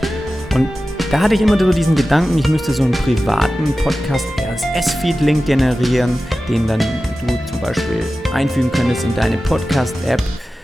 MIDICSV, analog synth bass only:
0, 0, Header, 1, 2, 480
1, 0, Start_track
1, 0, Tempo, 483871
1, 506, Time_signature, 4, 2, 24, 8
1, 10320, End_track
2, 0, Start_track
2, 0, Title_t, "Analog synth bass"
2, 0, Program_c, 0, 38
2, 27, Note_on_c, 0, 38, 105
2, 195, Note_off_c, 0, 38, 0
2, 267, Note_on_c, 0, 38, 102
2, 434, Note_off_c, 0, 38, 0
2, 507, Note_on_c, 0, 31, 105
2, 674, Note_off_c, 0, 31, 0
2, 746, Note_on_c, 0, 31, 99
2, 914, Note_off_c, 0, 31, 0
2, 986, Note_on_c, 0, 31, 103
2, 1154, Note_off_c, 0, 31, 0
2, 1226, Note_on_c, 0, 31, 100
2, 1394, Note_off_c, 0, 31, 0
2, 1467, Note_on_c, 0, 31, 108
2, 1635, Note_off_c, 0, 31, 0
2, 1709, Note_on_c, 0, 31, 97
2, 1876, Note_off_c, 0, 31, 0
2, 1946, Note_on_c, 0, 31, 102
2, 2114, Note_off_c, 0, 31, 0
2, 2187, Note_on_c, 0, 31, 102
2, 2426, Note_on_c, 0, 34, 112
2, 2441, Note_off_c, 0, 31, 0
2, 2594, Note_off_c, 0, 34, 0
2, 2667, Note_on_c, 0, 34, 100
2, 2834, Note_off_c, 0, 34, 0
2, 2906, Note_on_c, 0, 34, 104
2, 3074, Note_off_c, 0, 34, 0
2, 3147, Note_on_c, 0, 34, 98
2, 3315, Note_off_c, 0, 34, 0
2, 3387, Note_on_c, 0, 34, 113
2, 3555, Note_off_c, 0, 34, 0
2, 3626, Note_on_c, 0, 34, 99
2, 3794, Note_off_c, 0, 34, 0
2, 3866, Note_on_c, 0, 34, 102
2, 4034, Note_off_c, 0, 34, 0
2, 4105, Note_on_c, 0, 34, 102
2, 4274, Note_off_c, 0, 34, 0
2, 4346, Note_on_c, 0, 29, 100
2, 4514, Note_off_c, 0, 29, 0
2, 4587, Note_on_c, 0, 29, 96
2, 4754, Note_off_c, 0, 29, 0
2, 4827, Note_on_c, 0, 29, 108
2, 4995, Note_off_c, 0, 29, 0
2, 5067, Note_on_c, 0, 29, 99
2, 5234, Note_off_c, 0, 29, 0
2, 5306, Note_on_c, 0, 29, 103
2, 5474, Note_off_c, 0, 29, 0
2, 5548, Note_on_c, 0, 29, 98
2, 5715, Note_off_c, 0, 29, 0
2, 5785, Note_on_c, 0, 29, 105
2, 5954, Note_off_c, 0, 29, 0
2, 6025, Note_on_c, 0, 29, 98
2, 6193, Note_off_c, 0, 29, 0
2, 6266, Note_on_c, 0, 38, 109
2, 6434, Note_off_c, 0, 38, 0
2, 6505, Note_on_c, 0, 38, 96
2, 6674, Note_off_c, 0, 38, 0
2, 6746, Note_on_c, 0, 38, 106
2, 6914, Note_off_c, 0, 38, 0
2, 6987, Note_on_c, 0, 38, 96
2, 7155, Note_off_c, 0, 38, 0
2, 7227, Note_on_c, 0, 38, 102
2, 7395, Note_off_c, 0, 38, 0
2, 7466, Note_on_c, 0, 38, 104
2, 7634, Note_off_c, 0, 38, 0
2, 7706, Note_on_c, 0, 38, 100
2, 7874, Note_off_c, 0, 38, 0
2, 7945, Note_on_c, 0, 38, 108
2, 8113, Note_off_c, 0, 38, 0
2, 8186, Note_on_c, 0, 41, 114
2, 8354, Note_off_c, 0, 41, 0
2, 8425, Note_on_c, 0, 41, 100
2, 8594, Note_off_c, 0, 41, 0
2, 8666, Note_on_c, 0, 41, 106
2, 8834, Note_off_c, 0, 41, 0
2, 8906, Note_on_c, 0, 41, 106
2, 9074, Note_off_c, 0, 41, 0
2, 9147, Note_on_c, 0, 41, 111
2, 9315, Note_off_c, 0, 41, 0
2, 9388, Note_on_c, 0, 41, 105
2, 9555, Note_off_c, 0, 41, 0
2, 9626, Note_on_c, 0, 41, 106
2, 9794, Note_off_c, 0, 41, 0
2, 9866, Note_on_c, 0, 41, 108
2, 10034, Note_off_c, 0, 41, 0
2, 10106, Note_on_c, 0, 34, 104
2, 10274, Note_off_c, 0, 34, 0
2, 10320, End_track
0, 0, End_of_file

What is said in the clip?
Und da hatte ich immer so diesen Gedanken, ich müsste so einen privaten Podcast RSS-Feed-Link generieren, den dann du zum Beispiel einfügen könntest in deine Podcast-App,